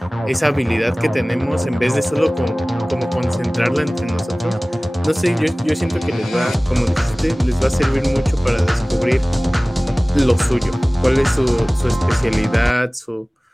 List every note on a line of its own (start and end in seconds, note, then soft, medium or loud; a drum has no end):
0.00 0.07 F2 medium
0.00 6.12 F3 medium
0.00 6.12 C4 medium
0.00 6.11 F4 medium
0.00 6.12 C5 medium
0.11 0.24 A#2 medium
0.11 closed hi-hat medium
0.23 0.28 G#2 medium
0.23 closed hi-hat medium
0.33 0.37 F2 medium
0.33 closed hi-hat medium
0.44 0.47 A#2 loud
0.44 closed hi-hat medium
0.54 0.58 F2 loud
0.54 closed hi-hat medium
0.65 0.77 F2 loud
0.65 closed hi-hat medium
0.76 0.79 C3 medium
0.76 closed hi-hat medium
0.87 0.93 F2 medium
0.87 closed hi-hat medium
0.91 4.25 G#5 medium
0.97 1.10 A#2 medium
0.97 closed hi-hat medium
1.08 1.14 G#2 medium
1.08 closed hi-hat medium
1.19 1.22 F2 medium
1.19 closed hi-hat medium
1.30 1.33 A#2 loud
1.30 closed hi-hat medium
1.40 1.44 F2 loud
1.40 closed hi-hat medium
1.51 1.63 F2 loud
1.51 closed hi-hat medium
1.61 1.65 C3 medium
1.61 closed hi-hat medium
1.73 1.78 F2 medium
1.73 closed hi-hat medium
1.83 1.96 A#2 medium
1.83 closed hi-hat medium
1.94 2.00 G#2 medium
1.94 closed hi-hat medium
2.04 2.08 F2 medium
2.04 closed hi-hat medium
2.16 2.19 A#2 loud
2.16 closed hi-hat medium
2.26 2.29 F2 loud
2.26 closed hi-hat medium
2.37 2.49 F2 loud
2.37 closed hi-hat medium
2.47 2.51 C3 medium
2.47 closed hi-hat medium
2.58 2.64 F2 medium
2.58 closed hi-hat medium
2.69 2.81 A#2 medium
2.69 closed hi-hat medium
2.80 2.85 G#2 medium
2.80 closed hi-hat medium
2.90 2.94 F2 medium
2.90 closed hi-hat medium
3.01 3.05 A#2 loud
3.01 closed hi-hat medium
3.12 3.15 F2 loud
3.12 closed hi-hat medium
3.23 3.34 F2 loud
3.23 closed hi-hat medium
3.33 3.37 C3 medium
3.33 closed hi-hat medium
3.44 3.50 F2 medium
3.44 closed hi-hat medium
3.54 3.67 A#2 medium
3.54 closed hi-hat medium
3.66 3.71 G#2 medium
3.66 closed hi-hat medium
3.76 3.80 F2 medium
3.76 closed hi-hat medium
3.87 3.90 A#2 loud
3.87 closed hi-hat soft
3.97 4.01 F2 loud
3.97 closed hi-hat medium
4.09 4.20 F2 loud
4.09 6.12 G5 medium
4.09 closed hi-hat medium
4.19 4.22 C3 medium
4.19 closed hi-hat medium
4.30 4.36 F2 medium
4.30 closed hi-hat medium
4.40 4.53 A#2 medium
4.40 closed hi-hat medium
4.51 4.57 G#2 medium
4.51 closed hi-hat medium
4.62 4.65 F2 medium
4.62 closed hi-hat medium
4.73 4.76 A#2 loud
4.73 closed hi-hat medium
4.83 4.87 F2 loud
4.83 closed hi-hat medium
4.94 5.06 F2 loud
4.94 closed hi-hat soft
5.04 5.08 C3 medium
5.04 closed hi-hat medium
5.16 5.21 F2 medium
5.16 closed hi-hat soft
5.26 5.39 A#2 medium
5.26 closed hi-hat medium
5.37 5.43 G#2 medium
5.37 closed hi-hat medium
5.47 5.51 F2 medium
5.47 closed hi-hat medium
5.59 5.62 A#2 loud
5.59 closed hi-hat soft
5.69 5.72 F2 loud
5.69 closed hi-hat medium
5.69 reverse cymbal medium
5.80 5.86 F2 loud
5.80 closed hi-hat medium
5.90 5.96 F2 medium
5.90 closed hi-hat medium
6.01 6.07 F2 medium
6.01 closed hi-hat medium
6.12 6.18 A#2 medium
6.23 6.26 A#2 loud
6.33 6.46 F3 loud
6.44 6.50 F2 loud
6.54 6.58 F2 loud
6.54 12.71 F3 medium
6.54 12.71 C4 medium
6.54 kick loud
6.54 closed hi-hat medium
6.54 ride medium
6.54 sub drop medium
6.66 6.77 F2 loud
6.66 closed hi-hat medium
6.66 closed hi-hat soft
6.76 6.84 F1 loud
6.76 6.80 C3 medium
6.76 closed hi-hat medium
6.76 open hi-hat loud
6.87 6.94 F2 medium
6.87 6.93 F2 medium
6.87 snare soft
6.87 closed hi-hat medium
6.96 7.10 A#2 medium
6.96 12.71 G#5 medium
6.96 kick loud
6.96 snare loud
6.96 clap loud
6.96 closed hi-hat medium
6.96 ride medium
7.08 7.16 F1 medium
7.08 7.14 G#2 medium
7.08 closed hi-hat medium
7.18 7.27 F1 medium
7.18 7.22 F2 medium
7.18 snare soft
7.18 closed hi-hat medium
7.18 open hi-hat loud
7.30 7.33 A#2 loud
7.30 closed hi-hat medium
7.40 7.44 F2 loud
7.40 kick loud
7.40 closed hi-hat medium
7.40 ride medium
7.51 7.63 F2 loud
7.51 closed hi-hat medium
7.61 7.69 C2 medium
7.61 7.65 C3 medium
7.61 closed hi-hat medium
7.61 open hi-hat loud
7.73 7.80 F1 loud
7.73 7.78 F2 medium
7.73 closed hi-hat medium
7.83 7.96 A#2 medium
7.83 kick loud
7.83 snare loud
7.83 clap loud
7.83 closed hi-hat medium
7.83 ride medium
7.94 8.01 F1 loud
7.94 8.00 G#2 medium
7.94 closed hi-hat soft
7.94 closed hi-hat medium
8.04 8.12 G#1 medium
8.04 8.08 F2 medium
8.04 closed hi-hat medium
8.04 open hi-hat loud
8.15 8.23 F1 medium
8.15 8.19 A#2 loud
8.15 snare soft
8.15 closed hi-hat medium
8.26 8.30 F2 loud
8.26 kick loud
8.26 closed hi-hat medium
8.26 ride medium
8.37 8.49 F2 loud
8.37 closed hi-hat medium
8.47 8.55 F1 loud
8.47 8.51 C3 medium
8.47 closed hi-hat medium
8.47 open hi-hat loud
8.58 8.66 F2 medium
8.58 8.64 F2 medium
8.58 closed hi-hat medium
8.69 8.81 A#2 medium
8.69 kick loud
8.69 snare loud
8.69 clap loud
8.69 closed hi-hat medium
8.69 ride medium
8.80 8.87 F1 medium
8.80 8.86 G#2 medium
8.80 closed hi-hat medium
8.90 8.98 F1 medium
8.90 8.94 F2 medium
8.90 closed hi-hat medium
8.90 open hi-hat loud
9.01 9.05 A#2 loud
9.01 closed hi-hat medium
9.11 9.15 F2 loud
9.11 kick loud
9.11 clap soft
9.11 closed hi-hat medium
9.11 open hi-hat medium
9.11 ride medium
9.23 9.34 F2 loud
9.23 closed hi-hat soft
9.23 closed hi-hat medium
9.33 9.41 F1 loud
9.33 9.37 C3 medium
9.33 closed hi-hat medium
9.33 open hi-hat loud
9.44 9.52 G#1 medium
9.44 9.50 F2 medium
9.44 closed hi-hat soft
9.44 closed hi-hat medium
9.54 9.67 A#2 medium
9.54 kick loud
9.54 snare loud
9.54 clap loud
9.54 closed hi-hat medium
9.54 ride medium
9.66 9.73 F1 loud
9.66 9.71 G#2 medium
9.66 closed hi-hat medium
9.76 9.84 F1 loud
9.76 9.79 F2 medium
9.76 closed hi-hat medium
9.76 open hi-hat loud
9.87 9.94 F1 medium
9.87 9.90 A#2 loud
9.87 snare soft
9.87 closed hi-hat medium
9.97 10.01 F2 loud
9.97 kick loud
9.97 closed hi-hat medium
9.97 ride medium
10.08 10.20 F2 loud
10.08 closed hi-hat soft
10.08 closed hi-hat medium
10.19 10.27 F1 loud
10.19 10.22 C3 medium
10.19 closed hi-hat medium
10.19 open hi-hat loud
10.30 10.37 F2 medium
10.30 10.36 F2 medium
10.30 snare soft
10.30 closed hi-hat medium
10.40 10.53 A#2 medium
10.40 kick loud
10.40 snare loud
10.40 clap loud
10.40 closed hi-hat medium
10.40 ride medium
10.51 10.59 F1 medium
10.51 10.57 G#2 medium
10.51 closed hi-hat medium
10.62 10.70 F1 medium
10.62 10.65 F2 medium
10.62 closed hi-hat medium
10.62 open hi-hat loud
10.73 10.76 A#2 loud
10.73 closed hi-hat medium
10.83 10.87 F2 loud
10.83 kick loud
10.83 closed hi-hat medium
10.83 ride medium
10.94 11.06 F2 loud
10.94 closed hi-hat medium
11.04 11.12 C2 medium
11.04 11.08 C3 medium
11.04 closed hi-hat medium
11.04 open hi-hat loud
11.15 11.23 F1 medium
11.15 11.21 F2 medium
11.15 closed hi-hat medium
11.26 11.39 A#2 medium
11.26 kick loud
11.26 snare loud
11.26 clap loud
11.26 closed hi-hat medium
11.26 ride medium
11.37 11.44 F1 loud
11.37 11.43 G#2 medium
11.37 closed hi-hat soft
11.37 closed hi-hat medium
11.47 11.55 G#1 medium
11.47 11.51 F2 medium
11.47 closed hi-hat medium
11.47 open hi-hat loud
11.59 11.66 F1 loud
11.59 11.62 A#2 loud
11.59 snare soft
11.59 closed hi-hat medium
11.69 11.72 F2 loud
11.69 kick loud
11.69 closed hi-hat medium
11.69 ride medium
11.80 11.92 F2 loud
11.80 closed hi-hat medium
11.90 11.98 F1 loud
11.90 11.94 C3 medium
11.90 closed hi-hat medium
11.90 open hi-hat loud
12.01 12.09 F2 medium
12.01 12.07 F2 medium
12.01 closed hi-hat medium
12.11 12.24 A#2 medium
12.11 kick loud
12.11 snare loud
12.11 clap loud
12.11 closed hi-hat medium
12.11 ride medium
12.23 12.30 F1 medium
12.23 12.28 G#2 medium
12.23 closed hi-hat medium
12.33 12.41 F1 medium
12.33 12.37 F2 medium
12.33 snare loud
12.33 closed hi-hat medium
12.33 open hi-hat loud
12.44 12.48 A#2 loud
12.44 closed hi-hat medium
12.54 12.58 F2 loud
12.54 kick loud
12.54 clap soft
12.54 closed hi-hat medium
12.54 ride medium
12.66 12.71 C2 medium
12.66 12.71 F2 loud
12.66 snare loud
12.66 closed hi-hat medium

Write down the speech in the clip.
esa habilidad que tenemos en vez de solo como, como concentrarla entre nosotros, no sé, yo, yo siento que les va, como dijiste, les va a servir mucho para descubrir lo suyo, cuál es su, su especialidad, su,